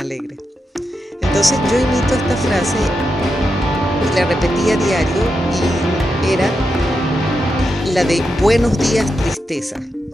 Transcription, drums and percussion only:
1.23 kick, floor tom
1.44 floor tom
1.63 snare, floor tom
1.83 kick, floor tom
2.03 kick, floor tom
2.23 floor tom
2.43 snare, floor tom
2.62 floor tom
2.81 kick, floor tom
3.01 floor tom
3.21 snare, floor tom
3.42 kick, floor tom
3.61 kick, floor tom
3.81 floor tom
4.01 snare, floor tom
4.21 floor tom
4.40 kick, floor tom
4.61 floor tom
4.81 snare, floor tom
5.01 kick, floor tom
5.21 kick, floor tom
5.42 floor tom
5.61 snare, floor tom
5.81 floor tom
6.00 kick, floor tom
6.22 floor tom
6.41 snare, floor tom
6.60 kick, floor tom
6.80 kick, snare
7.00 high tom
7.20 mid tom
7.40 floor tom
7.59 kick, crash
7.79 open hi-hat
8.00 snare, open hi-hat
8.18 open hi-hat
8.39 kick, open hi-hat
8.58 kick, open hi-hat
8.79 snare, open hi-hat
8.99 open hi-hat
9.18 kick, open hi-hat

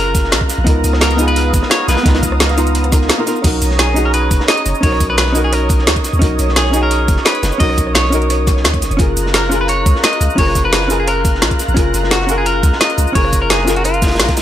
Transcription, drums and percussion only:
0.15 kick, closed hi-hat, cabasa
0.24 snare
0.32 snare, closed hi-hat
0.41 kick
0.48 snare, closed hi-hat, cabasa
0.66 kick, closed hi-hat
0.84 closed hi-hat, cabasa
0.93 cross-stick, snare
1.01 snare, closed hi-hat
1.11 snare, closed hi-hat
1.18 closed hi-hat, cabasa
1.28 closed hi-hat
1.36 closed hi-hat
1.53 kick, closed hi-hat, cabasa
1.62 cross-stick, snare
1.70 snare, closed hi-hat
1.80 cross-stick
1.89 snare, closed hi-hat, cabasa
1.97 snare, closed hi-hat
2.06 kick, snare, closed hi-hat
2.15 snare, closed hi-hat
2.22 kick, closed hi-hat, cabasa
2.32 cross-stick
2.40 snare, closed hi-hat
2.49 snare, closed hi-hat
2.58 closed hi-hat, cabasa
2.67 closed hi-hat, cabasa
2.75 closed hi-hat
2.84 cross-stick, closed hi-hat
2.92 kick, snare, closed hi-hat, cabasa
3.01 snare
3.09 snare, closed hi-hat
3.27 snare, closed hi-hat, cabasa
3.36 cabasa
3.44 kick, closed hi-hat, crash
3.62 closed hi-hat, cabasa
3.71 snare
3.79 snare, closed hi-hat
3.87 snare
3.96 closed hi-hat, cabasa
4.13 closed hi-hat
4.31 kick, closed hi-hat, cabasa
4.40 snare
4.48 snare, closed hi-hat
4.57 closed hi-hat
4.66 closed hi-hat, cabasa
4.75 cabasa
4.83 kick, closed hi-hat, open hi-hat
4.92 cross-stick
5.00 kick, closed hi-hat, cabasa
5.10 cross-stick
5.17 snare, closed hi-hat
5.27 snare
5.35 closed hi-hat, cabasa
5.53 cross-stick, closed hi-hat
5.69 kick, closed hi-hat, cabasa
5.79 snare
5.87 snare, closed hi-hat
5.96 kick, closed hi-hat
6.04 snare, closed hi-hat, cabasa
6.13 cabasa
6.22 kick, closed hi-hat
6.39 closed hi-hat, cabasa
6.48 snare
6.56 snare, closed hi-hat
6.66 snare
6.73 closed hi-hat, cabasa
6.91 closed hi-hat
7.08 kick, closed hi-hat, cabasa
7.16 snare
7.25 snare, closed hi-hat
7.35 closed hi-hat
7.43 snare, closed hi-hat, cabasa
7.52 snare, cabasa
7.60 kick, closed hi-hat, open hi-hat
7.69 cross-stick
7.78 kick, closed hi-hat, cabasa
7.87 cross-stick
7.95 snare, closed hi-hat
8.05 snare
8.12 closed hi-hat, cabasa
8.22 closed hi-hat
8.30 cross-stick, closed hi-hat, cabasa
8.47 kick, snare, closed hi-hat, cabasa
8.57 snare
8.64 snare, closed hi-hat
8.74 kick, closed hi-hat
8.82 snare, closed hi-hat, cabasa
8.91 closed hi-hat, cabasa
8.99 kick, closed hi-hat
9.17 closed hi-hat, cabasa
9.26 snare
9.34 snare, closed hi-hat
9.43 snare
9.52 closed hi-hat, cabasa
9.68 closed hi-hat
9.86 kick, closed hi-hat, cabasa
9.95 snare
10.03 snare, closed hi-hat
10.13 closed hi-hat
10.21 closed hi-hat, cabasa
10.30 cabasa
10.38 kick, closed hi-hat, open hi-hat
10.47 cross-stick
10.55 kick, closed hi-hat, cabasa
10.64 cross-stick
10.72 snare, closed hi-hat
10.82 snare
10.90 closed hi-hat, cabasa
11.07 cross-stick, closed hi-hat
11.25 kick, closed hi-hat, cabasa
11.35 snare
11.42 snare, closed hi-hat
11.51 kick, closed hi-hat
11.59 snare, closed hi-hat, cabasa
11.68 cabasa
11.76 kick, closed hi-hat
11.94 closed hi-hat, cabasa
12.03 snare
12.11 snare, closed hi-hat
12.20 snare
12.29 closed hi-hat, cabasa
12.46 closed hi-hat
12.63 kick, closed hi-hat, cabasa
12.73 snare
12.81 snare, closed hi-hat
12.90 closed hi-hat
12.98 closed hi-hat, cabasa
13.07 cabasa
13.15 kick, closed hi-hat, open hi-hat
13.25 cross-stick
13.33 kick, closed hi-hat, cabasa
13.42 cross-stick
13.50 snare, closed hi-hat
13.59 snare
13.67 snare, closed hi-hat, cabasa
13.76 closed hi-hat
13.84 cross-stick, closed hi-hat, cabasa
13.94 closed hi-hat
14.02 kick, snare, closed hi-hat, cabasa
14.07 snare, closed hi-hat
14.11 snare, closed hi-hat
14.15 snare, closed hi-hat
14.20 snare, closed hi-hat
14.24 snare, closed hi-hat
14.28 kick, snare, closed hi-hat
14.37 snare, closed hi-hat, cabasa

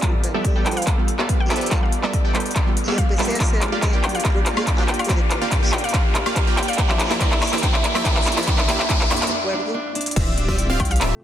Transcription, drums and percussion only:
0.02 kick, clap, closed hi-hat
0.24 closed hi-hat
0.45 kick, closed hi-hat
0.66 clap, closed hi-hat
0.71 closed hi-hat
0.77 closed hi-hat
0.82 closed hi-hat
0.87 kick, clap, closed hi-hat
1.08 closed hi-hat
1.19 clap
1.29 kick, closed hi-hat
1.50 clap, closed hi-hat
1.56 closed hi-hat
1.61 closed hi-hat
1.66 closed hi-hat
1.71 kick, clap, closed hi-hat
1.92 closed hi-hat
2.04 clap
2.13 kick, closed hi-hat
2.35 clap, closed hi-hat
2.40 closed hi-hat
2.46 closed hi-hat
2.51 closed hi-hat
2.56 kick, clap, closed hi-hat
2.77 closed hi-hat
2.98 kick, closed hi-hat
3.19 clap, closed hi-hat
3.25 closed hi-hat
3.30 closed hi-hat
3.35 closed hi-hat
3.40 kick, clap, closed hi-hat
3.61 clap, closed hi-hat
3.82 kick, clap, closed hi-hat
4.04 clap, closed hi-hat, high woodblock
4.09 closed hi-hat
4.15 closed hi-hat
4.20 closed hi-hat
4.25 kick, clap
4.46 clap, closed hi-hat
4.57 high woodblock
4.67 kick, clap, closed hi-hat
4.88 clap, closed hi-hat
4.94 closed hi-hat
4.99 closed hi-hat, high woodblock
5.04 closed hi-hat
5.09 kick, clap, closed hi-hat
5.31 clap, closed hi-hat
5.51 kick, clap, closed hi-hat
5.73 clap, closed hi-hat, high woodblock
5.78 closed hi-hat
5.84 closed hi-hat
5.89 closed hi-hat
5.94 kick, clap, closed hi-hat
6.15 clap, closed hi-hat
6.26 high woodblock
6.36 kick, clap, closed hi-hat
6.57 clap, closed hi-hat
6.63 closed hi-hat
6.68 closed hi-hat
6.73 closed hi-hat
6.78 kick, clap, closed hi-hat
6.89 clap
6.99 clap, closed hi-hat
7.11 clap
7.20 kick, clap, closed hi-hat
7.32 clap
7.42 clap, closed hi-hat, high woodblock
7.47 closed hi-hat
7.53 clap, closed hi-hat
7.58 closed hi-hat
7.63 kick, clap, closed hi-hat
7.74 clap
7.84 clap, closed hi-hat
7.95 clap, high woodblock
8.05 kick, clap, closed hi-hat
8.16 clap
8.26 clap, closed hi-hat
8.32 closed hi-hat
8.37 clap, closed hi-hat, high woodblock
8.43 closed hi-hat
8.47 kick, clap, closed hi-hat
8.58 clap
8.69 clap, closed hi-hat
8.80 clap
8.89 kick, clap, closed hi-hat
9.01 clap
9.11 clap, closed hi-hat, high woodblock
9.17 closed hi-hat
9.22 clap, closed hi-hat
9.27 closed hi-hat
9.95 closed hi-hat
10.01 closed hi-hat
10.06 closed hi-hat
10.11 closed hi-hat
10.16 kick, closed hi-hat, crash
10.38 closed hi-hat
10.48 kick
10.59 closed hi-hat
10.80 kick, closed hi-hat, high woodblock
10.85 closed hi-hat
10.91 closed hi-hat
10.96 closed hi-hat
11.01 clap, closed hi-hat

